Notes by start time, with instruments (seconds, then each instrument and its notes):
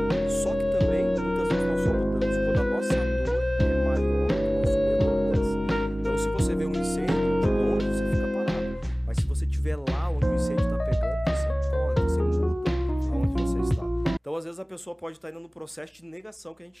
Already playing: tine electric piano G#3 C#4 D#4 F#4 A#4
0.00 alto saxophone A#4
0.10 sub bass F1, alto saxophone C#5, snare, closed hi-hat
0.45 sub bass F1, alto saxophone C#5, shaker
0.80 sub bass D#1, tine electric piano F#3 C#4 D#4 F4 A4, kick, closed hi-hat
0.88 tine electric piano A#4
1.16 alto saxophone A#4, shaker
1.50 sub bass F1, tine electric piano F#3 C#4 D#4 F4 C#5, alto saxophone B4, snare, closed hi-hat
1.85 sub bass G#1, tine electric piano G#3 C4 E4 F#4 A#4, kick, shaker
1.94 tine electric piano C5
2.22 alto saxophone C5, closed hi-hat
2.55 alto saxophone B4, kick, closed hi-hat, shaker
2.79 alto saxophone C5
2.90 sub bass B1, alto saxophone C5, snare, closed hi-hat
3.25 sub bass B1, alto saxophone C5, snare, shaker
3.59 sub bass C#2, tine electric piano G#3 C#4 D#4 F4 C5, kick, closed hi-hat
3.95 alto saxophone G#4, shaker
4.28 sub bass G1, tine electric piano A3 D4 E4 G4 B4, alto saxophone C#5, snare, closed hi-hat
4.64 alto saxophone C#5, kick, shaker
4.99 sub bass F#1, tine electric piano G#3 C#4 D#4 F#4 A4, kick, closed hi-hat
5.07 tine electric piano A#4
5.31 alto saxophone C5, kick, closed hi-hat, shaker
5.36 alto saxophone A#4
5.69 sub bass G#1, alto saxophone A#4, snare, closed hi-hat
6.04 alto saxophone A#4, shaker
6.39 sub bass D#1, tine electric piano F#3 C#4 D#4 F4 A#4, kick, closed hi-hat
6.74 alto saxophone F4, closed hi-hat, shaker
6.98 alto saxophone F#4
7.08 sub bass F#1, tine electric piano F#3 C#4 D#4 F4 A#4, alto saxophone A#4, snare, closed hi-hat
7.42 sub bass G#1, tine electric piano G#3 C4 E4 F#4 C5, alto saxophone G#4, kick, shaker
7.80 alto saxophone C5, closed hi-hat
8.13 kick, shaker
8.48 sub bass E1, snare, closed hi-hat
8.83 sub bass B1, snare, shaker
9.18 sub bass C#2, kick, closed hi-hat
9.53 shaker
9.76 sub bass C2
9.87 sub bass C2, snare, closed hi-hat
10.22 tine electric piano F3 A#3 D#4 C5, kick, shaker
10.46 sub bass A#1
10.58 sub bass A#1, tine electric piano C#5, kick, closed hi-hat
10.80 tine electric piano D#5
10.92 kick, closed hi-hat, shaker
11.03 tine electric piano E5
11.27 sub bass C#2, tine electric piano D#5, snare, closed hi-hat
11.50 tine electric piano C#5
11.62 shaker
11.73 tine electric piano C5
11.96 sub bass D#2, tine electric piano F#3 C#4 F4 A#4, kick, closed hi-hat
12.20 tine electric piano G#4
12.32 shaker
12.43 tine electric piano F#4
12.54 sub bass C2
12.65 sub bass C2, tine electric piano F4, snare, closed hi-hat
12.89 tine electric piano D#4
13.01 shaker
13.13 tine electric piano C#4
13.23 kick
13.36 sub bass A#1, tine electric piano F#3 C#4 F4, closed hi-hat
13.59 tine electric piano F#4
13.71 kick, closed hi-hat, shaker
13.82 tine electric piano F4
14.05 sub bass G#1, tine electric piano F#3 C4 E4, snare, closed hi-hat